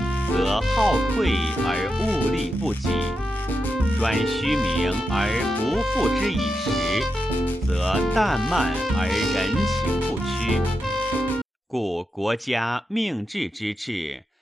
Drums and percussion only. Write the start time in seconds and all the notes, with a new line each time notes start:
0.29 high conga, short guiro
0.45 short guiro
0.61 long guiro
0.92 high conga, short guiro
1.08 high conga, short guiro
1.24 low conga, long guiro
1.57 high conga, short guiro
1.74 short guiro
1.89 long guiro
2.21 high conga, short guiro
2.37 short guiro
2.53 low conga, long guiro
2.84 high conga, low conga, short guiro
3.01 short guiro
3.16 long guiro
3.48 high conga, short guiro
3.64 high conga, short guiro
3.80 low conga, long guiro
4.12 high conga, short guiro
4.27 short guiro
4.43 long guiro
4.75 high conga, short guiro
4.92 short guiro
5.07 low conga, long guiro
5.39 high conga, short guiro
5.55 short guiro
5.71 long guiro
6.03 high conga, short guiro
6.18 short guiro
6.34 low conga, long guiro
6.66 high conga, short guiro
6.83 short guiro
7.00 long guiro
7.30 high conga, short guiro
7.47 short guiro
7.62 low conga, long guiro
7.93 high conga, low conga, short guiro
8.11 short guiro
8.26 high timbale, long guiro
8.57 high conga, high timbale, short guiro
8.74 high timbale, short guiro
8.89 low conga, high timbale, long guiro
9.21 high conga, high timbale, short guiro
9.38 high timbale, short guiro
9.53 low conga, high timbale, long guiro
9.85 high conga, high timbale, short guiro
10.01 high timbale, short guiro
10.17 low conga, high timbale, long guiro
10.49 high conga, low conga, high timbale, low timbale, short guiro
10.65 high timbale, short guiro
10.80 high timbale, long guiro
11.12 high conga, high timbale, short guiro
11.28 high conga, high timbale, short guiro